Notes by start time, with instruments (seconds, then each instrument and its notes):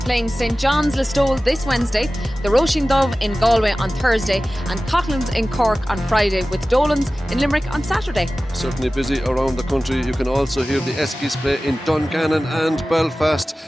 Already playing: synth drone F3 F4
0.01 closed hi-hat
0.06 kick, closed hi-hat, mid tom
0.17 closed hi-hat
0.28 detuned saw bass F1, open hi-hat
0.39 detuned saw bass F1, closed hi-hat
0.50 kick, closed hi-hat
0.61 closed hi-hat, mid tom
0.72 detuned saw bass A#1, open hi-hat
0.83 detuned saw bass A#1, closed hi-hat
0.94 kick, closed hi-hat
1.05 closed hi-hat
1.15 detuned saw bass F1, open hi-hat, mid tom
1.27 detuned saw bass F1, closed hi-hat
1.37 kick, closed hi-hat
1.49 closed hi-hat
1.59 detuned saw bass F1, open hi-hat
1.71 detuned saw bass F1, closed hi-hat, mid tom
1.76 closed hi-hat
1.81 kick, closed hi-hat
1.93 closed hi-hat
2.03 detuned saw bass F1, open hi-hat
2.14 detuned saw bass F1, closed hi-hat
2.25 kick, closed hi-hat, mid tom
2.36 closed hi-hat
2.47 detuned saw bass F1, open hi-hat
2.58 detuned saw bass F1, closed hi-hat
2.69 kick, closed hi-hat
2.80 closed hi-hat, mid tom
2.91 detuned saw bass F1, open hi-hat
3.02 detuned saw bass F2, closed hi-hat
3.13 kick, closed hi-hat
3.24 closed hi-hat
3.34 detuned saw bass F1, open hi-hat, mid tom
3.46 detuned saw bass F1, closed hi-hat
3.51 closed hi-hat
3.56 acid bass G#2, kick, closed hi-hat
3.68 closed hi-hat
3.78 detuned saw bass F1, acid bass A#2, open hi-hat, mid tom
3.89 detuned saw bass F1, closed hi-hat
4.00 acid bass F1, kick, closed hi-hat
4.11 closed hi-hat
4.22 detuned saw bass A#1, acid bass F2, open hi-hat
4.33 detuned saw bass A#1, closed hi-hat, mid tom
4.44 acid bass F2, kick, closed hi-hat
4.55 acid bass F2, closed hi-hat
4.66 detuned saw bass F1, acid bass F3, open hi-hat
4.77 detuned saw bass F1, acid bass D#2, closed hi-hat
4.88 acid bass G#2, kick, closed hi-hat, mid tom
4.99 closed hi-hat
5.10 detuned saw bass F1, acid bass A#2, open hi-hat
5.21 detuned saw bass F1, closed hi-hat
5.26 closed hi-hat
5.31 acid bass F1, kick, closed hi-hat
5.43 closed hi-hat, mid tom
5.53 detuned saw bass F1, acid bass F2, open hi-hat
5.65 detuned saw bass F1, closed hi-hat
5.75 acid bass F2, kick, closed hi-hat
5.87 acid bass F2, closed hi-hat
5.97 detuned saw bass F1, acid bass F3, open hi-hat, mid tom
6.09 detuned saw bass F1, acid bass D#2, closed hi-hat
6.19 acid bass G#2, kick, closed hi-hat
6.30 closed hi-hat
6.41 detuned saw bass F1, acid bass A#2, open hi-hat
6.52 detuned saw bass F1, closed hi-hat, mid tom
6.63 acid bass F1, kick, closed hi-hat
6.74 closed hi-hat
6.85 detuned saw bass G#1, acid bass F2, open hi-hat
6.96 detuned saw bass G#1, closed hi-hat
7.01 closed hi-hat
7.07 acid bass F2, kick, closed hi-hat, mid tom
7.18 acid bass F2, closed hi-hat
7.29 detuned saw bass F1, acid bass F3, open hi-hat
7.40 detuned saw bass F1, acid bass D#2, closed hi-hat
7.50 acid bass G#2, kick, closed hi-hat
7.62 closed hi-hat, mid tom
7.72 detuned saw bass A#1, acid bass A#2, open hi-hat
7.84 detuned saw bass A#1, closed hi-hat
7.94 acid bass F1, kick, closed hi-hat
8.06 closed hi-hat
8.16 detuned saw bass F1, acid bass F2, open hi-hat, mid tom
8.28 detuned saw bass F1, closed hi-hat
8.38 acid bass F2, kick, closed hi-hat
8.49 acid bass F2, closed hi-hat
8.60 detuned saw bass F1, acid bass F3, open hi-hat
8.71 detuned saw bass F1, acid bass D#2, closed hi-hat, mid tom
8.77 closed hi-hat
8.82 acid bass G#2, kick, closed hi-hat
8.93 closed hi-hat
9.04 detuned saw bass F1, acid bass A#2, open hi-hat
9.15 detuned saw bass F1, closed hi-hat
9.26 acid bass F1, kick, closed hi-hat, mid tom
9.37 closed hi-hat
9.48 detuned saw bass F1, acid bass F2, open hi-hat
9.59 detuned saw bass F1, closed hi-hat
9.70 acid bass F2, kick, closed hi-hat
9.81 acid bass F2, closed hi-hat, mid tom
9.91 detuned saw bass F2, acid bass F3, kick, open hi-hat
10.03 detuned saw bass G#1, acid bass D#2, closed hi-hat
10.13 acid bass G#2, kick, closed hi-hat
10.25 closed hi-hat
10.35 detuned saw bass G#1, acid bass A#2, open hi-hat, mid tom
10.47 detuned saw bass G#1, closed hi-hat
10.52 closed hi-hat
10.57 acid bass F2, synth drone F3 F4, downlifter
10.68 acid bass F2
10.79 acid bass F3, mid tom
10.90 acid bass D#2
11.01 acid bass G#2
11.23 acid bass A#2
11.34 mid tom
11.45 acid bass F1
11.67 acid bass F2
11.88 acid bass F2, mid tom
12.00 acid bass F2
12.10 acid bass F3
12.22 acid bass D#2
12.32 acid bass G#2
12.44 mid tom
12.54 acid bass A#2
12.76 acid bass F1
12.98 acid bass F2, mid tom
13.20 acid bass F2
13.31 acid bass F2